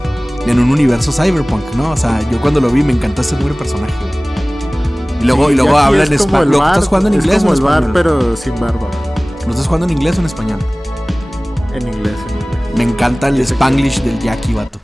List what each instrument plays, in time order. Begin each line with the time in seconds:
Already playing: string section B4 F#5 D6
0.05 analog synth bass G2, analog polysynth G3 D4 F#4 B4, lead electric guitar F#4, kick, closed hi-hat
0.17 analog synth bass G1, snare, closed hi-hat
0.29 analog synth bass G1, closed hi-hat
0.41 analog synth bass G1, lead electric guitar D4, closed hi-hat
0.53 analog synth bass D1, kick, snare, closed hi-hat
0.65 closed hi-hat
0.77 analog synth bass D1, analog polysynth G3 D4 F#4 B4, closed hi-hat
0.89 analog synth bass D1, lead electric guitar E4, closed hi-hat
1.01 analog synth bass G1, kick, closed hi-hat
1.13 analog synth bass G1, closed hi-hat
1.25 analog synth bass G1, lead electric guitar E4, closed hi-hat
1.37 analog synth bass G1, closed hi-hat
1.49 analog synth bass G1, kick, snare, closed hi-hat
1.61 closed hi-hat
1.73 analog synth bass G1, closed hi-hat
1.85 analog synth bass G1, closed hi-hat
1.97 analog synth bass D2, analog polysynth F#3 D4 E4 A4, lead electric guitar A4, string section A4 E5 D6, kick, closed hi-hat
2.09 analog synth bass D2, closed hi-hat
2.21 analog synth bass D2, closed hi-hat
2.33 analog synth bass D2, lead electric guitar F#4, closed hi-hat
2.45 analog synth bass A1, kick, snare, closed hi-hat
2.57 closed hi-hat
2.69 analog synth bass A1, analog polysynth F#3 D4 E4 A4, closed hi-hat
2.80 analog synth bass A1, lead electric guitar F#4, closed hi-hat
2.93 analog synth bass D2, kick, closed hi-hat
3.05 analog synth bass D2, closed hi-hat
3.16 analog synth bass D2, analog polysynth F#3 D4 E4 A4, lead electric guitar F#4, closed hi-hat
3.29 analog synth bass D2, closed hi-hat
3.41 analog synth bass D2, kick, snare, closed hi-hat
3.53 closed hi-hat
3.65 analog synth bass D2, closed hi-hat
3.77 analog synth bass D2, closed hi-hat
3.89 analog synth bass D1, analog polysynth F#3 D4 E4 A4, lead electric guitar F#4, kick, closed hi-hat
4.01 analog synth bass D2, snare, closed hi-hat
4.13 analog synth bass D2, closed hi-hat
4.24 analog synth bass D2, lead electric guitar D4, closed hi-hat
4.37 analog synth bass A1, kick, snare, closed hi-hat
4.49 closed hi-hat
4.61 analog synth bass A1, analog polysynth F#3 D4 E4 A4, closed hi-hat
4.73 analog synth bass A1, lead electric guitar B3, kick, closed hi-hat
4.85 analog synth bass D2, kick, closed hi-hat
4.97 analog synth bass D2, closed hi-hat
5.09 analog synth bass D2, analog polysynth F#3 D4 E4 D5, lead electric guitar B3, closed hi-hat
5.21 analog synth bass D2, closed hi-hat
5.33 analog synth bass D2, kick, snare, closed hi-hat
5.45 snare, closed hi-hat
5.57 analog synth bass D2, closed hi-hat
5.69 analog synth bass D2, snare, closed hi-hat
5.80 analog synth bass F#1, analog polysynth F#3 A3 C#4 A4, string section A4 C#5 F#5 C#6, kick, closed hi-hat
5.92 analog synth bass F#1, closed hi-hat
6.05 analog synth bass F#1, closed hi-hat
6.17 analog synth bass F#1, closed hi-hat
6.29 analog synth bass E1, kick, snare, closed hi-hat
6.41 closed hi-hat
6.53 analog synth bass E1, analog polysynth F#3 A3 C#4 A4, closed hi-hat
6.65 analog synth bass E1, closed hi-hat
6.77 analog synth bass F#1, kick, closed hi-hat
6.89 analog synth bass F#1, closed hi-hat
7.01 analog synth bass F#1, analog polysynth F#3 A3 C#4 A4, closed hi-hat
7.13 analog synth bass F#1, closed hi-hat
7.25 analog synth bass F#1, kick, snare, closed hi-hat
7.37 closed hi-hat
7.49 analog synth bass F#1, closed hi-hat
7.61 analog synth bass F#1, closed hi-hat
7.72 analog synth bass D1, analog polysynth F#3 B3 D4 A4, string section D5 B5, kick, closed hi-hat
7.85 analog synth bass D2, closed hi-hat
7.97 analog synth bass D2, closed hi-hat
8.09 analog synth bass D2, closed hi-hat
8.21 analog synth bass A1, kick, snare, closed hi-hat
8.33 closed hi-hat
8.44 analog synth bass A1, analog polysynth F#3 B3 D4 A4, closed hi-hat
8.57 analog synth bass A1, closed hi-hat
8.69 analog synth bass D2, kick, closed hi-hat
8.81 analog synth bass D2, closed hi-hat
8.93 analog synth bass D2, snare, closed hi-hat
9.04 analog synth bass D2, closed hi-hat
9.16 analog synth bass D2, kick, snare, closed hi-hat
9.29 closed hi-hat
9.40 analog synth bass D2, closed hi-hat
9.52 analog synth bass D2, closed hi-hat
9.64 analog synth bass A1, analog polysynth E3 A3 C#4 A4, string section A4 C#5 E5 C#6, kick, closed hi-hat
9.77 analog synth bass A1, closed hi-hat
9.88 analog synth bass A1, closed hi-hat
10.00 analog synth bass A1, closed hi-hat
10.13 analog synth bass E1, kick, snare, closed hi-hat
10.25 closed hi-hat
10.37 analog synth bass E1, analog polysynth E3 A3 C#4 A4, closed hi-hat
10.49 analog synth bass E1, closed hi-hat
10.61 analog synth bass A1, kick, closed hi-hat
10.73 analog synth bass A1, closed hi-hat
10.85 analog synth bass A1, analog polysynth E3 A3 C#4 A4, closed hi-hat
10.97 analog synth bass A1, closed hi-hat
11.09 analog synth bass A1, kick, snare, closed hi-hat
11.21 closed hi-hat
11.33 analog synth bass A1, closed hi-hat
11.45 analog synth bass A1, closed hi-hat
11.56 analog synth bass E2, analog polysynth G#3 B3 E4 B4, string section G#4 B4 E5 B5, kick, closed hi-hat
11.69 analog synth bass E1, closed hi-hat
11.81 analog synth bass E1, closed hi-hat
11.93 analog synth bass E1, closed hi-hat
12.05 analog synth bass B1, kick, snare, closed hi-hat
12.17 closed hi-hat
12.29 analog synth bass B1, analog polysynth G#3 B3 E4 B4, closed hi-hat
12.41 analog synth bass B1, kick, closed hi-hat
12.53 analog synth bass E1, kick, closed hi-hat
12.65 analog synth bass E1, closed hi-hat
12.77 analog synth bass E1, analog polysynth G#3 B3 E4 D5, snare, closed hi-hat
12.89 analog synth bass E1, closed hi-hat
13.01 analog synth bass E1, kick, snare, closed hi-hat
13.13 closed hi-hat
13.25 analog synth bass E1, closed hi-hat
13.37 analog synth bass E1, closed hi-hat
13.48 analog synth bass A1, string section A3 C#5 E5 B5, analog polysynth A3 C#4 E4 B4, lead electric guitar C#4 E4, kick, closed hi-hat, crash
13.61 analog synth bass A1, closed hi-hat
13.73 analog synth bass A1, closed hi-hat
13.84 analog synth bass A1, lead electric guitar A3 C#4, closed hi-hat
13.97 analog synth bass E1, kick, snare, closed hi-hat
14.09 closed hi-hat
14.21 analog synth bass E1, analog polysynth A3 C#4 E4 B4, closed hi-hat
14.33 analog synth bass E1, lead electric guitar A3 C#4, closed hi-hat
14.45 analog synth bass A1, kick, closed hi-hat
14.57 analog synth bass A1, closed hi-hat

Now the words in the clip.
en un universo cyberpunk, ¿no? O sea, yo cuando lo vi me encantó ese mugre personaje. Y luego, y luego habla en español. ¿Lo estás jugando en inglés o en español? pero sin barba. ¿Lo estás jugando en inglés o en español? En inglés, en inglés. Me encanta el spanglish del Jackie, vato.